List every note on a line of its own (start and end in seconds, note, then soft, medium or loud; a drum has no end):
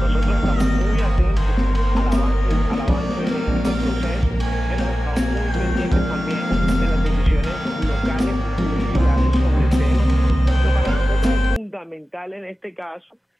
0.00 0.39 G1 loud
0.00 0.43 D#3 medium
0.00 0.44 G3 medium
0.00 0.44 A#3 medium
0.00 8.98 A#3 medium
0.00 0.38 D4 loud
0.00 2.51 D#4 medium
0.00 8.98 A#4 medium
0.00 11.56 A#4 medium
0.00 0.60 F5 loud
0.22 ride medium
0.43 2.67 G1 medium
0.43 2.47 D3 medium
0.43 2.46 D#3 medium
0.43 2.46 G3 medium
0.43 2.47 A#3 medium
0.43 snare soft
0.60 0.94 D#5 loud
0.60 snare loud
0.60 ride medium
0.60 shaker medium
0.81 ride soft
0.98 1.06 G#4 medium
0.98 1.08 C5 medium
0.98 1.40 D#5 loud
0.98 ride medium
1.18 kick medium
1.36 1.75 C5 loud
1.36 ride medium
1.57 snare soft
1.75 2.11 C5 medium
1.75 ride medium
1.95 snare medium
2.12 2.79 D#5 loud
2.12 snare loud
2.12 ride medium
2.12 shaker medium
2.50 2.84 D#3 medium
2.50 2.84 G3 medium
2.50 2.84 A#3 medium
2.50 2.85 D#4 medium
2.50 ride medium
2.72 snare soft
2.84 2.91 D#5 medium
2.88 3.42 F3 medium
2.88 3.42 G#3 medium
2.88 3.42 C4 medium
2.88 3.42 D4 loud
2.88 3.22 D5 loud
2.88 kick loud
2.88 ride medium
3.09 snare soft
3.20 3.29 G5 medium
3.27 3.64 F5 loud
3.27 snare medium
3.27 ride medium
3.46 5.71 A#1 medium
3.46 5.50 F3 medium
3.46 5.50 G#3 medium
3.46 5.50 C4 medium
3.46 5.51 D4 loud
3.64 3.73 A#4 medium
3.64 3.72 D5 medium
3.64 4.24 F5 loud
3.64 snare loud
3.64 open hi-hat medium
3.64 shaker medium
3.85 snare medium
4.03 ride medium
4.23 kick medium
4.40 4.76 G#5 loud
4.40 ride medium
4.78 5.52 G#5 loud
4.78 snare soft
4.78 ride medium
5.16 snare loud
5.16 ride medium
5.16 shaker medium
5.37 ride soft
5.52 5.88 F3 medium
5.52 5.88 G#3 medium
5.52 5.89 C4 medium
5.52 5.95 G5 loud
5.52 ride medium
5.56 5.89 F4 medium
5.76 snare soft
5.92 6.46 F3 medium
5.92 6.46 G#3 medium
5.92 6.46 C4 medium
5.92 6.46 D4 loud
5.92 7.09 F5 loud
5.92 kick loud
5.92 ride medium
6.30 ride medium
6.50 7.41 F1 medium
6.50 8.54 D3 medium
6.50 8.53 F3 medium
6.50 8.54 G#3 medium
6.50 8.54 C4 medium
6.50 snare medium
6.68 snare loud
6.68 ride medium
6.68 shaker medium
6.89 ride soft
7.06 7.48 D#5 loud
7.06 ride medium
7.26 kick loud
7.43 7.83 F5 loud
7.43 ride medium
7.65 snare soft
7.82 8.93 G#1 loud
7.82 8.13 F5 loud
7.82 ride medium
8.03 snare medium
8.15 8.23 D#5 medium
8.15 ride medium
8.20 8.97 D5 loud
8.20 snare loud
8.20 shaker medium
8.58 8.92 F3 medium
8.58 8.92 G#3 medium
8.58 8.92 C4 medium
8.58 8.92 F4 medium
8.58 ride medium
8.79 snare soft
8.95 10.82 C2 medium
8.95 9.49 D#3 medium
8.95 9.49 G3 medium
8.95 9.49 A#3 medium
8.95 9.32 C4 loud
8.95 11.56 C4 medium
8.95 9.49 D4 loud
8.95 9.04 F4 medium
8.95 9.05 G#4 medium
8.95 11.56 C5 medium
8.95 9.38 C5 loud
8.95 kick loud
8.95 ride medium
9.16 snare soft
9.33 9.73 D#5 medium
9.33 snare medium
9.33 ride medium
9.53 11.56 D3 medium
9.53 11.56 D#3 medium
9.53 11.56 G3 medium
9.53 11.56 A#3 medium
9.71 10.08 C4 medium
9.71 10.52 D#5 loud
9.71 snare loud
9.71 open hi-hat medium
9.71 shaker medium
9.93 snare medium
10.09 10.32 A#3 medium
10.09 ride medium
10.30 kick loud
10.47 10.84 C4 medium
10.47 10.87 G5 loud
10.47 ride medium
10.85 11.56 G1 medium
10.85 11.56 C5 loud
10.85 11.56 G5 loud
10.85 snare soft
10.85 ride medium
11.23 snare loud
11.23 ride medium
11.23 shaker medium
11.44 ride soft